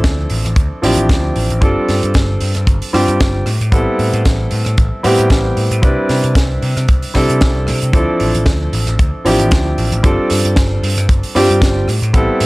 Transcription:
Already playing: grand piano F3 C4 D4 E4 A4
0.04 picked electric bass D2, kick, snare, closed hi-hat
0.30 picked electric bass A1, open hi-hat
0.45 picked electric bass A1, cross-stick, closed hi-hat
0.56 picked electric bass D2, kick, closed hi-hat
0.82 picked electric bass A1, grand piano F3 C4 D4 E4 G4, open hi-hat
0.97 picked electric bass A1, closed hi-hat
1.09 picked electric bass D2, kick, snare, closed hi-hat
1.36 picked electric bass A1, open hi-hat
1.50 picked electric bass A1, closed hi-hat
1.61 picked electric bass G1, grand piano G3 C4 D4 F4 A4, kick, closed hi-hat
1.89 picked electric bass G2, snare, open hi-hat
2.03 picked electric bass G2, closed hi-hat
2.14 picked electric bass G1, kick, snare, closed hi-hat
2.41 picked electric bass G2, open hi-hat
2.55 picked electric bass G2, cross-stick, closed hi-hat
2.67 picked electric bass G1, kick, closed hi-hat
2.82 open hi-hat
2.93 picked electric bass G2, grand piano G3 C4 D4 F4 G4, cross-stick, open hi-hat
3.08 picked electric bass G2, closed hi-hat
3.20 picked electric bass G1, kick, snare, closed hi-hat
3.46 picked electric bass A2, cross-stick, open hi-hat
3.61 picked electric bass A2, closed hi-hat
3.72 picked electric bass A1, grand piano G3 B3 C4 E4 A4, kick, closed hi-hat
3.99 picked electric bass A2, open hi-hat
4.14 picked electric bass A2, closed hi-hat
4.25 picked electric bass A1, kick, snare, closed hi-hat
4.51 picked electric bass A2, open hi-hat
4.65 picked electric bass A2, cross-stick, closed hi-hat
4.78 picked electric bass A1, kick, closed hi-hat
5.03 picked electric bass A2, grand piano G3 B3 C4 E4 G4, open hi-hat
5.19 picked electric bass A2, closed hi-hat
5.30 picked electric bass A1, kick, snare, closed hi-hat
5.57 picked electric bass A2, open hi-hat
5.71 picked electric bass A2, closed hi-hat
5.82 picked electric bass C2, grand piano G3 C4 D4 E4 B4, kick, closed hi-hat
6.09 picked electric bass C3, snare, open hi-hat
6.24 picked electric bass C3, closed hi-hat
6.35 picked electric bass C2, kick, snare, closed hi-hat
6.62 picked electric bass C3, open hi-hat
6.77 picked electric bass C3, cross-stick, closed hi-hat
6.88 picked electric bass C2, kick, closed hi-hat
7.02 open hi-hat
7.14 picked electric bass C3, grand piano G3 C4 D4 E4 A4, kick, cross-stick, open hi-hat
7.30 picked electric bass C3, closed hi-hat
7.41 picked electric bass C2, kick, snare, closed hi-hat
7.67 picked electric bass C3, cross-stick, open hi-hat
7.82 picked electric bass C3, closed hi-hat
7.93 picked electric bass D2, grand piano F3 C4 D4 E4 A4, kick, closed hi-hat
8.20 picked electric bass A1, open hi-hat
8.35 picked electric bass A1, closed hi-hat
8.46 picked electric bass D2, kick, snare, closed hi-hat
8.73 picked electric bass A1, open hi-hat
8.87 picked electric bass A1, cross-stick, closed hi-hat
8.99 picked electric bass D2, kick, closed hi-hat
9.25 picked electric bass A1, grand piano F3 C4 D4 E4 G4, open hi-hat
9.39 picked electric bass A1, closed hi-hat
9.51 picked electric bass D2, kick, snare, closed hi-hat
9.78 picked electric bass A1, open hi-hat
9.92 picked electric bass A1, closed hi-hat
10.03 picked electric bass G1, grand piano G3 C4 D4 F4 A4, kick, closed hi-hat
10.30 picked electric bass G2, snare, open hi-hat
10.45 picked electric bass G2, closed hi-hat
10.56 picked electric bass G1, kick, snare, closed hi-hat
10.83 picked electric bass G2, open hi-hat
10.97 picked electric bass G2, cross-stick, closed hi-hat
11.09 picked electric bass G1, kick, closed hi-hat
11.23 open hi-hat
11.35 picked electric bass G2, grand piano G3 C4 D4 F4 G4, cross-stick, open hi-hat
11.50 picked electric bass G2, closed hi-hat
11.62 picked electric bass G1, kick, snare, closed hi-hat
11.88 picked electric bass A2, cross-stick, open hi-hat
12.02 picked electric bass A2, closed hi-hat
12.13 picked electric bass A1, grand piano G3 B3 C4 E4 A4, kick, closed hi-hat
12.40 picked electric bass A2, open hi-hat

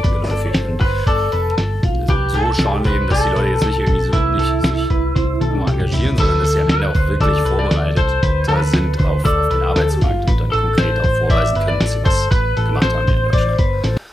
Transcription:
Already playing: lead electric guitar D5
0.03 picked electric bass G1, clean electric guitar B4, kick, closed hi-hat
0.29 picked electric bass G1, clean electric guitar A4, closed hi-hat
0.53 picked electric bass G1, lead electric guitar C5, snare, closed hi-hat
0.81 picked electric bass G1, lead electric guitar B4, clean electric guitar C5, kick, closed hi-hat
1.06 picked electric bass G1, lead electric guitar A4, clean electric guitar D5, kick, closed hi-hat
1.32 picked electric bass F1, clean electric guitar B4, closed hi-hat
1.58 picked electric bass G1, clean electric guitar A4, snare, closed hi-hat
1.83 picked electric bass B1, clean electric guitar F4, kick, closed hi-hat
2.08 picked electric bass C2, lead electric guitar G4, clean electric guitar B4, kick, closed hi-hat
2.33 picked electric bass C2, clean electric guitar A4, lead electric guitar A4, closed hi-hat
2.58 picked electric bass C2, snare, closed hi-hat
2.85 picked electric bass C2, lead electric guitar B4, clean electric guitar C5, kick, closed hi-hat
3.10 picked electric bass C2, lead electric guitar A4, clean electric guitar D5, kick, closed hi-hat
3.36 picked electric bass B1, clean electric guitar B4, closed hi-hat
3.61 picked electric bass C2, clean electric guitar A4, snare, closed hi-hat
3.87 picked electric bass B1, clean electric guitar A4, kick, closed hi-hat
4.13 picked electric bass C2, lead electric guitar E4, clean electric guitar B4, kick, closed hi-hat
4.37 picked electric bass C2, clean electric guitar A4, closed hi-hat
4.63 picked electric bass C2, snare, closed hi-hat
4.90 picked electric bass C2, clean electric guitar B4, kick, closed hi-hat
5.15 picked electric bass C2, clean electric guitar C5, kick, snare, closed hi-hat
5.40 picked electric bass B1, clean electric guitar A4, closed hi-hat, high tom
5.67 picked electric bass C2, clean electric guitar G4, closed hi-hat, mid tom
5.80 mid tom
5.92 picked electric bass C2, clean electric guitar E4, floor tom, open hi-hat
6.05 floor tom
6.18 picked electric bass D2, lead electric guitar A4, clean electric guitar B4, kick, closed hi-hat, crash
6.43 picked electric bass D2, clean electric guitar A4, closed hi-hat
6.67 picked electric bass D2, snare, closed hi-hat
6.72 lead electric guitar B4
6.95 picked electric bass D2, clean electric guitar C5, kick, closed hi-hat
7.20 picked electric bass D2, lead electric guitar A4, clean electric guitar D5, kick, closed hi-hat
7.45 picked electric bass C2, clean electric guitar B4, closed hi-hat
7.59 lead electric guitar D5
7.71 picked electric bass D2, clean electric guitar A4, snare, closed hi-hat
7.96 picked electric bass C2, clean electric guitar A4, lead electric guitar C5, kick, closed hi-hat
8.23 picked electric bass D2, clean electric guitar B4, kick, closed hi-hat
8.48 picked electric bass D2, clean electric guitar A4, lead electric guitar B4, closed hi-hat
8.73 picked electric bass D2, snare, closed hi-hat
8.99 picked electric bass D2, clean electric guitar C5, kick, closed hi-hat
9.25 picked electric bass D2, lead electric guitar A4, clean electric guitar D5, kick, closed hi-hat
9.50 picked electric bass C2, clean electric guitar B4, closed hi-hat
9.76 picked electric bass D2, clean electric guitar A4, snare, closed hi-hat
10.01 picked electric bass G1, clean electric guitar F4, kick, closed hi-hat
10.27 picked electric bass A1, clean electric guitar B4, kick, closed hi-hat
10.52 picked electric bass A1, lead electric guitar A4, clean electric guitar A4, closed hi-hat
10.78 picked electric bass A1, lead electric guitar C5, snare, closed hi-hat
11.04 picked electric bass A1, clean electric guitar C5, kick, closed hi-hat
11.30 picked electric bass A1, clean electric guitar D5, lead electric guitar E5, kick, closed hi-hat
11.55 picked electric bass G1, clean electric guitar B4, closed hi-hat
11.68 lead electric guitar D5
11.80 picked electric bass A1, clean electric guitar A4, snare, closed hi-hat
12.05 picked electric bass G1, clean electric guitar A4, lead electric guitar C5, kick, closed hi-hat
12.31 picked electric bass A1, lead electric guitar B4, clean electric guitar B4, kick, closed hi-hat
12.57 picked electric bass A1, clean electric guitar A4, closed hi-hat
12.82 picked electric bass A1, lead electric guitar C5, snare, closed hi-hat
13.07 picked electric bass A1, clean electric guitar C5, kick, closed hi-hat
13.33 picked electric bass A1, clean electric guitar D5, kick, closed hi-hat
13.58 picked electric bass G1, clean electric guitar B4, kick, closed hi-hat
13.84 picked electric bass A1, clean electric guitar A4, snare, closed hi-hat

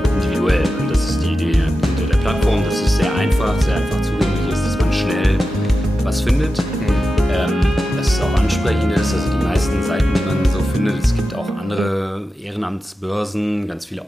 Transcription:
Already playing: analog synth pad F3 C#4, alto saxophone D#4
0.04 fingered electric bass C#2, grand piano G#3 C#4 F4 G#4, clean electric guitar G#3, analog synth pad A#3, kick, closed hi-hat
0.20 closed hi-hat
0.35 clean electric guitar A#3, closed hi-hat
0.49 fingered electric bass C#2, muted clean electric guitar stroke, kick, closed hi-hat
0.64 clean electric guitar G#3, muted fingered electric bass stroke, snare
0.79 fingered electric bass C#3, muted clean electric guitar stroke, closed hi-hat
0.94 kick, closed hi-hat
1.09 fingered electric bass C#2, clean electric guitar A#3, closed hi-hat
1.24 fingered electric bass F2, clean electric guitar G#3, closed hi-hat
1.39 closed hi-hat
1.53 fingered electric bass D#2, muted clean electric guitar stroke, kick, closed hi-hat
1.68 clean electric guitar A#3, closed hi-hat
1.83 fingered electric bass C#2, snare
1.98 clean electric guitar A#3, closed hi-hat
2.13 fingered electric bass F#1, alto saxophone G#4, muted clean electric guitar stroke, kick, closed hi-hat
2.27 clean electric guitar G#3, closed hi-hat
2.41 fingered electric bass G#1, analog synth pad D#3 G#3 C4, grand piano G#3 C4 D#4 G#4, clean electric guitar G#3, kick, closed hi-hat
2.57 closed hi-hat
2.72 clean electric guitar A#3, closed hi-hat
2.87 fingered electric bass G#1, muted clean electric guitar stroke, kick, closed hi-hat
3.02 clean electric guitar C4, alto saxophone A#4, snare
3.17 fingered electric bass G#2, muted clean electric guitar stroke, closed hi-hat
3.32 kick, closed hi-hat
3.46 fingered electric bass G#1, clean electric guitar G#3, closed hi-hat
3.61 fingered electric bass C2, alto saxophone G#4, muted clean electric guitar stroke, kick, closed hi-hat
3.76 clean electric guitar A#3, closed hi-hat
3.91 fingered electric bass A#1, clean electric guitar G#3, closed hi-hat
4.06 closed hi-hat
4.21 fingered electric bass G#1, clean electric guitar G#3, alto saxophone F4, snare
4.36 closed hi-hat
4.50 fingered electric bass F#1, alto saxophone D#4, muted clean electric guitar stroke, closed hi-hat
4.65 clean electric guitar A#3, closed hi-hat
4.79 fingered electric bass G#1, grand piano G#3 A#3 D#4 G#4, clean electric guitar G#3, kick, closed hi-hat
4.86 grand piano C4
4.95 closed hi-hat
5.10 clean electric guitar A#3, closed hi-hat
5.25 fingered electric bass G#1, muted clean electric guitar stroke, kick, closed hi-hat
5.40 clean electric guitar C4, muted fingered electric bass stroke, snare
5.54 fingered electric bass G#2, muted clean electric guitar stroke, closed hi-hat
5.70 kick, closed hi-hat
5.84 fingered electric bass G#1, clean electric guitar G#3, closed hi-hat
5.99 fingered electric bass C2, clean electric guitar A#3, closed hi-hat
6.14 closed hi-hat
6.29 fingered electric bass A#1, muted clean electric guitar stroke, kick, closed hi-hat
6.43 clean electric guitar C4, closed hi-hat
6.59 fingered electric bass G#1, snare
6.73 clean electric guitar A#3, closed hi-hat
6.88 fingered electric bass C2, grand piano G#3 C4 D#4 G#4, alto saxophone D#4, muted clean electric guitar stroke, kick, closed hi-hat
7.03 clean electric guitar G#3, closed hi-hat
7.17 fingered electric bass C#2, analog synth pad F3 C#4, grand piano G#3 C#4 F4 G#4, clean electric guitar G#3, alto saxophone F4, kick, closed hi-hat
7.33 closed hi-hat
7.48 clean electric guitar A#3, alto saxophone G#4, closed hi-hat
7.62 fingered electric bass C#2, alto saxophone G#4, muted clean electric guitar stroke, kick, closed hi-hat
7.77 clean electric guitar C#4, muted fingered electric bass stroke, snare
7.92 fingered electric bass C#3, muted clean electric guitar stroke, closed hi-hat
8.07 alto saxophone F#4, kick, closed hi-hat
8.22 fingered electric bass C#2, clean electric guitar G#3, closed hi-hat
8.37 fingered electric bass F2, alto saxophone F4, muted clean electric guitar stroke, kick, closed hi-hat
8.52 clean electric guitar A#3, closed hi-hat
8.66 fingered electric bass D#2, clean electric guitar G#3, closed hi-hat
8.81 closed hi-hat
8.96 fingered electric bass C#2, clean electric guitar G#3, alto saxophone D#4, snare
9.11 closed hi-hat
9.26 fingered electric bass C2, muted clean electric guitar stroke, closed hi-hat
9.41 clean electric guitar A#3, closed hi-hat
9.54 fingered electric bass C#2, grand piano G#3 C#4 F4 G#4, clean electric guitar G#3, alto saxophone C#4, analog synth pad C5, kick, closed hi-hat
9.70 closed hi-hat
9.85 clean electric guitar A#3, closed hi-hat
10.00 fingered electric bass C#2, muted clean electric guitar stroke, kick, closed hi-hat
10.15 clean electric guitar G#3, muted fingered electric bass stroke, snare
10.30 fingered electric bass C#3, muted clean electric guitar stroke, closed hi-hat
10.45 kick, closed hi-hat
10.60 fingered electric bass C#2, clean electric guitar A#3, closed hi-hat
10.74 fingered electric bass C#3, clean electric guitar A#3, closed hi-hat
10.89 closed hi-hat
11.04 fingered electric bass A#2, muted clean electric guitar stroke, kick, closed hi-hat
11.19 clean electric guitar G#3, closed hi-hat
11.48 clean electric guitar A#3
11.63 muted clean electric guitar stroke
11.78 clean electric guitar G#3

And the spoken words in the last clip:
individuell, weil das ist die Idee hinter der Plattform, dass es sehr einfach, sehr einfach zugänglich ist, dass man schnell was findet. Hm. Ähm, dass es auch ansprechend ist. Also die meisten Seiten, die man so findet, es gibt auch andere Ehrenamtsbörsen, ganz viele